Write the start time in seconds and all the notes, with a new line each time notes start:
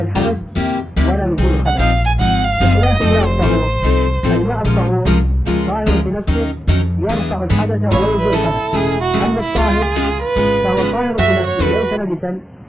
Already playing: G2
0.15 F2 C#3 F3 A#3 F4 G4
0.41 muted upright bass stroke
0.55 E2 C3 G3 A#3 E4 G4
0.96 D2 C3 G3 A#3 E4 G4
1.38 C2 F3 C4 D#4 G#4
1.66 F#5
1.78 A#1 F3 C4 D#4 G#4 F5
2.06 G#5
2.19 G#1 F3 C4 D#4 G#4 F#5
2.44 F5
2.60 F#1 F3 C4 D#4 G#4
2.83 D#5
3.01 F1 F3 C4 D#4 A4
3.26 C5
3.42 A1 F3 C4 D#4 A4
3.83 C2 F3 C4 D#4 A4
4.23 A1 F3 C4 D#4 A4
4.64 A#1 F3 G#3 C#4 F4 A#4
5.05 C2 F3 G#3 C#4 F4 A#4
5.46 C#2 F3 G#3 C#4 F4 A#4
5.86 D2 F3 G#3 C#4 F4 A#4
6.13 muted upright bass stroke
6.27 D#2 D#3 F#3 C#4 D#4 A#4
6.67 F2 D#3 F#3 C#4 D#4 A#4
7.09 E2 E3 B3 D4 G#4 B4
7.50 G#2 E3 B3 D4 G#4 B4
7.91 A1 C#3 E3 G#3 A3 C#4 E4 G#4 A4 C#5
8.19 B4
8.32 C#3 E3 G#3 A3 C#4 E4 G#4 A4
8.73 E1 C#3 E3 G#3 A3 C#4 E4 G#4 A4
9.01 F#4
9.13 C#3 E3 G#3 A3 C#4 E4 G#4 A4
9.42 E4
9.55 C#2 C#3 G#3 B3 F4 G#4
9.82 G#4
9.96 C#3 G#3 B3 F4 G#4
10.22 B4
10.36 G#1 C#3 G#3 B3 F4 G#4
10.77 C#3 G#3 B3 F4 G#4
11.18 F#2 C#3 E3 F#3 A3 C#4 E4 F#4 A4 E5
11.47 C#5
11.59 E2 C#3 E3 F#3 A3 C#4 E4 F#4 A4 B4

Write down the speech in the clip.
الحدث ولا يزيل الخبث بخلاف الماء الطهور. الماء الطهور طاهر في نفسه يرفع الحدث ويزيل الخبث أما الطاهر فهو طاهر في نفسه ليس نجسا